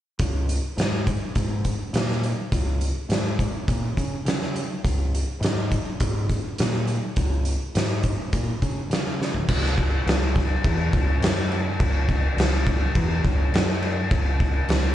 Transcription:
0.19 C#2, kick, closed hi-hat
0.49 closed hi-hat
0.77 G#2, snare, closed hi-hat
1.07 kick, closed hi-hat
1.35 G#2, kick, closed hi-hat
1.65 kick, closed hi-hat
1.93 A#2, snare, closed hi-hat
2.11 snare
2.24 closed hi-hat
2.52 C#2, kick, closed hi-hat
2.81 closed hi-hat
3.09 G#2, snare, closed hi-hat
3.39 kick, closed hi-hat
3.68 A#2, kick, closed hi-hat
3.97 C#3, kick, closed hi-hat
4.25 C#3, snare, closed hi-hat
4.42 snare
4.56 closed hi-hat
4.84 C#2, kick, closed hi-hat
5.15 closed hi-hat
5.41 G#2, snare, closed hi-hat
5.72 kick, closed hi-hat
6.00 G#2, kick, closed hi-hat
6.29 kick, closed hi-hat
6.58 A#2, snare, closed hi-hat
6.87 closed hi-hat
7.16 C#2, kick, closed hi-hat
7.45 closed hi-hat
7.75 G#2, snare, closed hi-hat
8.03 kick, closed hi-hat
8.33 A#2, kick, closed hi-hat
8.62 C#3, kick, closed hi-hat
8.90 C#3, snare, closed hi-hat
9.22 snare
9.34 floor tom
9.48 C#2, kick, crash
9.66 snare
9.78 kick, crash
10.06 C#2, snare, crash
10.36 kick, snare, crash
10.64 E2, kick, crash
10.93 C#2, kick, crash
11.20 F#2, snare, crash
11.52 crash
11.80 C#2, kick, crash
12.09 kick, crash
12.36 C#2, snare, crash
12.67 kick, crash
12.95 E2, kick, crash
13.24 C#2, kick, crash
13.52 F#2, snare, crash
13.82 crash
14.11 C#2, kick, crash
14.40 kick, crash
14.68 C#2, snare, crash

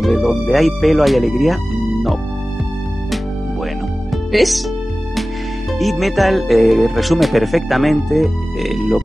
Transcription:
0.03 G1 G2 G3 B3 D4 G4 D5 D6, floor tom
0.80 floor tom
1.05 G1 G3 B3 D4 G4 B5, snare
1.57 floor tom
2.07 G3 B3 D4 G4 A5, kick, floor tom
2.60 G1, kick
2.86 floor tom
3.09 G3 B3 D4 A4 G5, snare
3.62 E1
3.88 floor tom
4.11 F1 A3 C4 D4 F4 A4 A5, kick, floor tom
4.64 A4
4.89 floor tom
5.15 A3 C4 D4 E4, snare
5.67 C5, floor tom
6.18 F1 A3 C4 D4 F4 C5, kick, floor tom
6.71 C5
6.96 C5, floor tom
7.20 D1 A3 C4 D4 A4 G5, snare
7.72 D1 G#4
7.99 floor tom
8.23 E1 E3 G#3 B3 E4 G#4 B5, floor tom

